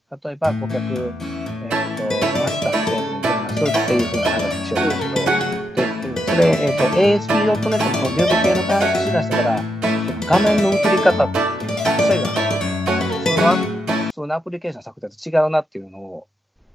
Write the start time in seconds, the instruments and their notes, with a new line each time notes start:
0.44 steel-string acoustic guitar A2
0.69 steel-string acoustic guitar E3 A3 C#4 E4
0.96 steel-string acoustic guitar E2
1.20 steel-string acoustic guitar E3 A3 C#4 E4
1.46 steel-string acoustic guitar A2
1.71 steel-string acoustic guitar E3 A3 C#4 E4, mandolin A3 E4 C#5 A5, five-string banjo A3 C#4 E4
1.97 steel-string acoustic guitar B2
2.10 steel-string acoustic guitar B4
2.21 steel-string acoustic guitar C#3 C#5, mandolin A3 E4 C#5 A5, five-string banjo A3 C#4 E4
2.35 steel-string acoustic guitar D5
2.47 steel-string acoustic guitar D3 E5
2.62 steel-string acoustic guitar D5
2.72 steel-string acoustic guitar D3 A3 D4 E4 C#5, mandolin A3 E4 D5 A5, five-string banjo A3 D4 E4
2.87 steel-string acoustic guitar A4
2.98 steel-string acoustic guitar C#3
3.23 steel-string acoustic guitar B2, mandolin A3 E4 D5 A5, five-string banjo A3 D4 E4
3.49 steel-string acoustic guitar A2
3.57 steel-string acoustic guitar D5
3.65 steel-string acoustic guitar E5
3.74 steel-string acoustic guitar E3 A3 C#4 E4 F#5, mandolin A3 E4 C#5 A5, five-string banjo A3 C#4 E4
3.88 steel-string acoustic guitar D5
3.99 steel-string acoustic guitar E2 C#5
4.14 steel-string acoustic guitar D5
4.24 steel-string acoustic guitar E3 A3 C#4 E4 E5, mandolin A3 E4 C#5 A5, five-string banjo A3 C#4 E4
4.39 steel-string acoustic guitar D5
4.51 steel-string acoustic guitar F#2 C#5
4.75 steel-string acoustic guitar F#3 A3 C#4 F#4, mandolin A3 F#4 C#5 F#5, five-string banjo A3 C#4 F#4
4.90 steel-string acoustic guitar B4
5.01 steel-string acoustic guitar C#3 A4
5.16 steel-string acoustic guitar B4
5.26 steel-string acoustic guitar F#3 A3 C#4 F#4 G#4, mandolin A3 F#4 C#5 F#5, five-string banjo A3 C#4 F#4
5.41 steel-string acoustic guitar F#4
5.52 steel-string acoustic guitar A2
5.77 steel-string acoustic guitar E3 A3 C#4 E4, mandolin A3 E4 C#5 A5, five-string banjo A3 C#4 E4
6.02 steel-string acoustic guitar E2
6.16 steel-string acoustic guitar B4
6.27 steel-string acoustic guitar E3 A3 C#4 E4 C#5, mandolin A3 E4 C#5 A5, five-string banjo A3 C#4 E4
6.42 steel-string acoustic guitar D5
6.53 steel-string acoustic guitar D3 E5
6.67 steel-string acoustic guitar D5
6.78 steel-string acoustic guitar D3 A3 D4 E4 C#5, mandolin A3 E4 D5 A5, five-string banjo A3 D4 E4
6.92 steel-string acoustic guitar A4
7.04 steel-string acoustic guitar A2
7.28 steel-string acoustic guitar D3 A3 D4 E4, mandolin A3 E4 D5 A5, five-string banjo A3 D4 E4
7.55 steel-string acoustic guitar A2
7.62 steel-string acoustic guitar D5
7.71 steel-string acoustic guitar E5
7.79 steel-string acoustic guitar E3 A3 C#4 E4 F#5, mandolin A3 E4 C#5 A5, five-string banjo A3 C#4 E4
7.93 steel-string acoustic guitar C#4 E4 D5
8.05 steel-string acoustic guitar E2 C#5
8.19 steel-string acoustic guitar D5
8.30 steel-string acoustic guitar E3 A3 C#4 E4 E5, mandolin A3 E4 C#5 A5, five-string banjo A3 C#4 E4
8.44 steel-string acoustic guitar C#4 E4 D5
8.55 steel-string acoustic guitar F#2 C#5
8.70 steel-string acoustic guitar D5
8.80 steel-string acoustic guitar F#3 A3 C#4 F#4 E5, mandolin A3 F#4 C#5 F#5, five-string banjo A3 C#4 F#4
8.94 steel-string acoustic guitar C#4 F#4 E5
9.06 steel-string acoustic guitar A2
9.31 steel-string acoustic guitar E3 A3 C#4 E4, mandolin A3 E4 C#5 A5, five-string banjo A3 C#4 E4
9.57 steel-string acoustic guitar A2
9.82 steel-string acoustic guitar E3 A3 C#4 E4, mandolin A3 E4 C#5 A5, five-string banjo A3 C#4 E4
10.08 steel-string acoustic guitar E2
10.22 steel-string acoustic guitar B4
10.33 steel-string acoustic guitar E3 A3 C#4 E4 C#5, mandolin A3 E4 C#5 A5, five-string banjo A3 C#4 E4
10.46 steel-string acoustic guitar D5
10.58 steel-string acoustic guitar D3 E5
10.72 steel-string acoustic guitar D5
10.83 steel-string acoustic guitar D3 A3 D4 E4 C#5, mandolin A3 E4 D5 A5, five-string banjo A3 D4 E4
10.97 steel-string acoustic guitar D4 E4 A4
11.10 steel-string acoustic guitar F#2
11.34 steel-string acoustic guitar B2, mandolin A3 E4 D5 A5, five-string banjo A3 D4 E4
11.60 steel-string acoustic guitar A2
11.69 steel-string acoustic guitar D5
11.77 steel-string acoustic guitar E5
11.85 steel-string acoustic guitar E3 A3 C#4 E4 F#5, mandolin A3 E4 C#5 A5, five-string banjo A3 C#4 E4
11.99 steel-string acoustic guitar D5
12.10 steel-string acoustic guitar A2 C#5
12.25 steel-string acoustic guitar D5
12.36 steel-string acoustic guitar G#2 E5, mandolin A3 E4 C#5 A5, five-string banjo A3 C#4 E4
12.50 steel-string acoustic guitar D5
12.61 steel-string acoustic guitar F#2 C#5
12.86 steel-string acoustic guitar F#3 A3 C#4 F#4, mandolin A3 F#4 C#5 F#5, five-string banjo A3 C#4 F#4
13.01 steel-string acoustic guitar C#4 F#4 B4
13.12 steel-string acoustic guitar C#3 A4
13.26 steel-string acoustic guitar B4
13.37 steel-string acoustic guitar F#3 A3 C#4 F#4 G#4, mandolin A3 F#4 C#5 F#5, five-string banjo A3 C#4 F#4
13.51 steel-string acoustic guitar F#4
13.63 steel-string acoustic guitar A2
13.87 steel-string acoustic guitar E3 A3 C#4 E4, mandolin A3 E4 C#5 A5, five-string banjo A3 C#4 E4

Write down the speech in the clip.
例えば顧客、えーと、マスターのテーブルに飛びますっていう風な流れにしようったんやけど、でうん、それ、えーと、ASP.NET のウェブ系の開発しだしてから、その画面の映り方っていうのね、癖があるっていうのは、普通のア普通のアプリケーション作成と違うなっていうのを